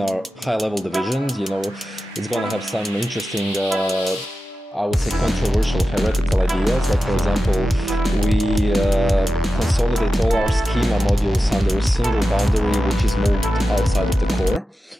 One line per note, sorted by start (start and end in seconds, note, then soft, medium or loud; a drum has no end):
0.00 4.89 G3 medium
0.00 2.13 E4 medium
0.00 4.89 D5 medium
0.00 riser medium
0.08 closed hi-hat medium
0.25 closed hi-hat medium
0.42 closed hi-hat medium
0.60 closed hi-hat medium
0.77 closed hi-hat medium
0.94 1.01 E3 loud
0.94 1.01 B3 medium
0.94 1.01 E4 loud
0.94 closed hi-hat medium
1.03 1.08 E3 medium
1.03 1.08 B3 medium
1.03 1.08 E4 medium
1.12 closed hi-hat medium
1.29 closed hi-hat medium
1.46 closed hi-hat medium
1.64 closed hi-hat medium
1.81 closed hi-hat medium
1.98 closed hi-hat medium
2.16 4.91 D4 medium
2.16 closed hi-hat medium
2.33 2.38 E3 medium
2.33 2.38 B3 medium
2.33 2.38 E4 medium
2.33 closed hi-hat medium
2.42 2.49 E3 medium
2.42 2.49 B3 medium
2.42 2.49 E4 medium
2.50 closed hi-hat medium
2.68 closed hi-hat medium
2.85 closed hi-hat medium
3.03 closed hi-hat medium
3.20 closed hi-hat medium
3.37 closed hi-hat medium
3.55 closed hi-hat medium
3.72 3.78 E3 loud
3.72 3.78 B3 medium
3.72 3.79 E4 loud
3.72 closed hi-hat medium
3.89 closed hi-hat medium
4.07 open hi-hat medium
4.93 5.09 E1 medium
4.93 10.44 G3 medium
4.93 10.44 E4 medium
4.93 10.44 D5 loud
4.93 kick loud
4.93 closed hi-hat medium
4.93 crash loud
4.93 impact medium
5.02 cross-stick medium
5.11 6.48 E1 loud
5.11 5.15 E3 medium
5.11 5.15 B3 medium
5.11 5.15 E4 medium
5.11 closed hi-hat loud
5.19 5.26 E3 medium
5.19 5.26 B3 medium
5.19 5.26 E4 medium
5.28 snare loud
5.28 closed hi-hat medium
5.45 closed hi-hat loud
5.54 kick loud
5.63 closed hi-hat medium
5.80 kick loud
5.80 closed hi-hat loud
5.97 snare loud
5.97 closed hi-hat medium
6.06 kick medium
6.15 closed hi-hat medium
6.32 kick loud
6.32 closed hi-hat medium
6.41 cross-stick medium
6.49 6.83 E1 loud
6.49 6.56 E3 loud
6.49 6.56 B3 medium
6.49 6.56 E4 loud
6.49 closed hi-hat medium
6.58 6.62 E3 medium
6.58 6.62 B3 medium
6.58 6.62 E4 medium
6.58 cross-stick medium
6.67 snare loud
6.67 closed hi-hat medium
6.84 7.35 F1 medium
6.84 open hi-hat medium
6.93 kick loud
7.01 closed hi-hat medium
7.19 closed hi-hat loud
7.36 7.69 E1 loud
7.36 snare loud
7.36 closed hi-hat medium
7.45 kick loud
7.53 closed hi-hat medium
7.71 7.87 E1 medium
7.71 kick loud
7.71 closed hi-hat medium
7.79 cross-stick medium
7.88 9.25 E1 loud
7.88 7.93 E3 medium
7.88 7.93 B3 medium
7.88 7.93 E4 medium
7.88 closed hi-hat medium
7.97 8.04 E3 medium
7.97 8.04 B3 medium
7.97 8.04 E4 medium
8.05 snare loud
8.05 closed hi-hat medium
8.23 closed hi-hat medium
8.31 kick loud
8.40 closed hi-hat medium
8.57 kick loud
8.57 closed hi-hat medium
8.75 snare loud
8.75 closed hi-hat medium
8.83 kick medium
8.92 closed hi-hat medium
9.09 kick loud
9.09 closed hi-hat medium
9.18 cross-stick medium
9.27 9.60 E1 loud
9.27 closed hi-hat medium
9.36 cross-stick medium
9.44 snare loud
9.44 closed hi-hat medium
9.61 9.77 E2 loud
9.61 open hi-hat medium
9.70 kick loud
9.79 10.47 E1 medium
9.79 closed hi-hat medium
9.96 10.03 E3 medium
9.96 10.03 B3 medium
9.96 10.03 E4 medium
9.96 closed hi-hat medium
10.13 snare loud
10.13 closed hi-hat medium
10.22 kick loud
10.31 10.64 A3 medium
10.31 10.64 E4 medium
10.31 10.64 A4 loud
10.31 closed hi-hat medium
10.48 10.64 A1 medium
10.48 14.56 A3 medium
10.48 14.56 C4 medium
10.48 14.56 B4 medium
10.48 kick loud
10.48 closed hi-hat medium
10.57 cross-stick medium
10.65 12.03 A1 loud
10.65 10.70 A3 medium
10.65 10.70 E4 medium
10.65 10.70 A4 medium
10.65 closed hi-hat medium
10.74 10.81 A3 medium
10.74 10.81 E4 medium
10.74 10.81 A4 medium
10.83 snare loud
10.83 closed hi-hat medium
11.00 closed hi-hat medium
11.09 kick loud
11.18 closed hi-hat medium
11.35 kick loud
11.35 closed hi-hat medium
11.52 snare loud
11.52 closed hi-hat medium
11.61 kick medium
11.70 closed hi-hat medium
11.87 kick loud
11.87 closed hi-hat medium
11.96 cross-stick medium
12.04 12.38 A1 loud
12.04 12.11 A3 loud
12.04 12.11 E4 medium
12.04 12.11 A4 loud
12.04 closed hi-hat medium
12.13 12.17 A3 medium
12.13 12.17 E4 medium
12.13 12.17 A4 medium
12.13 cross-stick medium
12.22 snare loud
12.22 closed hi-hat medium
12.39 12.90 B1 loud
12.39 open hi-hat medium
12.48 kick loud
12.56 closed hi-hat medium
12.74 closed hi-hat medium
12.91 13.24 A1 loud
12.91 snare loud
12.91 closed hi-hat medium
13.00 kick loud
13.08 closed hi-hat medium
13.26 13.42 A1 medium
13.26 kick loud
13.26 closed hi-hat medium
13.34 cross-stick medium
13.43 14.56 A1 loud
13.43 13.47 A3 medium
13.43 13.47 E4 medium
13.43 13.47 A4 medium
13.43 closed hi-hat loud
13.52 13.59 A3 medium
13.52 13.59 E4 medium
13.52 13.59 A4 medium
13.60 snare loud
13.60 closed hi-hat medium
13.78 closed hi-hat loud
13.86 kick loud
13.95 closed hi-hat medium
14.12 kick loud
14.12 closed hi-hat loud
14.30 snare loud
14.30 closed hi-hat medium
14.38 kick medium
14.47 closed hi-hat medium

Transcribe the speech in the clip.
our high level divisions. You know, it's going to have some interesting uh, I would say controversial heretical ideas. Like, for example, we uh, consolidate all our schema modules under a single boundary, which is moved outside of the core.